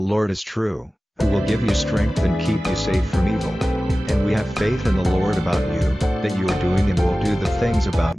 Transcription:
1.19 C2 C3 E3 C4 D4 B4 C5 E5, kick, closed hi-hat
1.48 closed hi-hat
1.68 D2 D4 B4 C5 D5, kick, cross-stick, closed hi-hat
1.97 kick, closed hi-hat
2.15 E2 E3 G#3 D4 E4 G#4 B4 E5, kick, closed hi-hat
2.45 closed hi-hat
2.64 G#1 D4 G#4 B4 D5, cross-stick, closed hi-hat
2.94 kick, closed hi-hat
3.13 A1 A2 A3 C4 G4 A4 B4 G5, kick, closed hi-hat
3.41 closed hi-hat
3.61 B1 C4 A4 B4 G5, kick, cross-stick, closed hi-hat
3.89 kick, closed hi-hat
4.09 C2 C4 A4 B4 D5, kick, closed hi-hat
4.37 closed hi-hat
4.56 G1 E6 G6, cross-stick, closed hi-hat
4.85 C6 E6, kick, closed hi-hat
5.05 A1 A2 D4 F#4 A4 C5 F#5, kick, closed hi-hat
5.33 closed hi-hat
5.53 C2 D4 A4 C5 D5, kick, cross-stick, closed hi-hat
5.81 kick, closed hi-hat
6.01 A2 D4 A4 C5 F#5, kick, closed hi-hat
6.29 closed hi-hat
6.48 F#1 D4 A4 C5 F#5, cross-stick, closed hi-hat
6.78 kick, closed hi-hat
6.97 G1 G2 F4 G4 A4 C5 G5, kick, closed hi-hat
7.25 closed hi-hat
7.45 F1 F4 A4 C5 F5, kick, cross-stick, closed hi-hat
7.74 A5, kick, closed hi-hat
7.93 E1 E3 B3 E4 G#4 B4 D5 G#5, kick, cross-stick, closed hi-hat

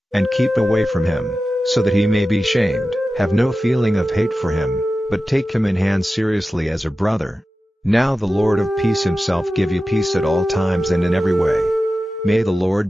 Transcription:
0.12 C5
0.92 B4
2.43 A4
2.59 B4
2.73 C5
2.85 B4
2.95 C5
3.07 B4
3.21 G4
3.35 A4
8.24 G4
9.38 F#4
9.82 G4
10.55 A4

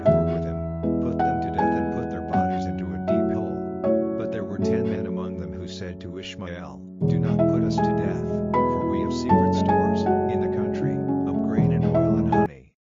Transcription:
0.06 E2 E5
0.83 G#3 B3 E4
1.19 F#5
1.58 G#3 B3 E4 G#5
2.33 F#2 F#5
3.08 F#3 A3 E4 E5
3.84 F#3 A3 E4 C#5
4.59 F#2 F#3 A3 A4
4.63 C#4
7.01 E1 E2
7.28 G#3
7.39 E4 E5
7.54 A3
7.78 G#3 G#4 G#5
8.04 F#3
8.30 G#3
8.54 B2 B4 B5
8.81 E4
9.06 B3
9.29 F#1 F#2 A4 A5
9.58 G#3
9.69 G#4 G#5
9.83 A3
10.06 G#3 F#4 F#5
10.33 F#3
10.57 G#3
10.82 C#3
11.08 C#4
11.34 A3
11.57 E1 E2
11.83 G#3
11.94 E4 E5
12.09 A3
12.32 G#3 G#4 G#5

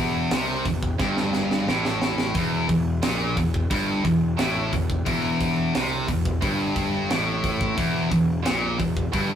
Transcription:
Already playing: E1 E2
0.31 C2 C3, snare, open hi-hat
0.65 E1 E2, kick, open hi-hat
0.83 kick
0.99 G1 G2, kick, snare
1.17 snare
1.33 snare
1.51 snare
1.66 A1 A2, snare
1.85 snare
2.02 snare
2.18 snare
2.34 E1 E2, kick, open hi-hat
2.69 E1 E2, kick, open hi-hat
3.03 A#1 A#2, snare, open hi-hat
3.35 E1 E2, kick, open hi-hat
3.54 kick
3.71 G1 G2, kick, open hi-hat
4.05 E1 E2, kick, open hi-hat
4.39 A1 A2, snare, open hi-hat
4.72 E1 E2, kick, open hi-hat
4.90 kick
5.06 E1 E2, kick, open hi-hat
5.41 kick, open hi-hat
5.73 C2 C3, snare, open hi-hat
6.08 E1 E2, kick, open hi-hat
6.25 kick
6.41 G1 G2, kick, open hi-hat
6.76 kick, open hi-hat
7.10 A1 A2, snare, open hi-hat
7.44 kick, open hi-hat
7.61 kick
7.78 E1 E2, kick, open hi-hat
8.12 E1 E2, kick, open hi-hat
8.46 A#1 A#2, snare, open hi-hat
8.79 E1 E2, kick, open hi-hat
8.97 kick
9.13 G1 G2, kick, open hi-hat

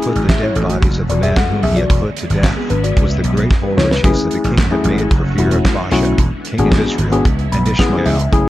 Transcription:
Already playing: E3 F#3 A3 C#4 E4 F#4 G#4
0.02 closed hi-hat
0.15 A1, closed hi-hat
0.29 G#4 E5, kick, snare, clap
0.43 E4 C#5
0.55 A1 C#4 A4, closed hi-hat
0.69 A3 F#4, closed hi-hat
0.82 F#1 D3 F#3 A3 C#4, kick, closed hi-hat
1.09 E1 F#4 D5, closed hi-hat
1.23 G#4 E5, closed hi-hat
1.36 A4 F#5, kick, snare, clap
1.63 B1 G#4 E5, open hi-hat
1.76 F#4 D5, closed hi-hat
1.89 E1 E3 G#3 B3 E4, kick, closed hi-hat
2.17 closed hi-hat
2.30 G#1, closed hi-hat
2.43 kick, snare, clap
2.57 B3 G#4
2.70 G#1 D4 B4, closed hi-hat
2.84 F#4 D5, closed hi-hat
2.97 C#2 C#3 E3, kick, closed hi-hat
3.24 B1, closed hi-hat
3.37 closed hi-hat
3.51 kick, snare
3.64 B4
3.77 C#2 E4 C#5, snare
3.91 B4, snare
4.04 F#1 F#3 A3 C#4 E4 F#4 G#4, kick, closed hi-hat
4.18 closed hi-hat
4.31 closed hi-hat
4.44 A1, closed hi-hat
4.58 kick, snare, clap
4.71 A3 C#4 E4 G#4
4.84 A1, closed hi-hat
4.98 closed hi-hat
5.11 F#1 D3, kick, closed hi-hat
5.38 E1 A3 C#4 E4 F#4, closed hi-hat
5.51 closed hi-hat
5.65 kick, snare, clap
5.91 B1 A3 C#4 E4 F#4, open hi-hat
6.05 closed hi-hat
6.18 E1 E3 G#3 B3 E4, kick, closed hi-hat
6.45 closed hi-hat
6.58 G#1 B3 D4 F#4 G#4, closed hi-hat
6.72 kick, snare, clap
6.98 G#1, closed hi-hat
7.12 B3 D4 F#4 G#4, closed hi-hat
7.25 C#2 C#3 G#3, kick, closed hi-hat
7.39 closed hi-hat
7.52 B1 B5, closed hi-hat
7.66 closed hi-hat
7.79 B3 C#4 E4 G#4 G#5, kick, snare, clap
8.06 C#2 E5, open hi-hat
8.19 closed hi-hat
8.32 F#1 F#3 A3 C#4 E4 F#4 G#4, kick, closed hi-hat

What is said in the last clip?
put the dead bodies of the men whom he had put to death, was the great hole which Asa the king had made for fear of Baasha, king of Israel, and Ishmael,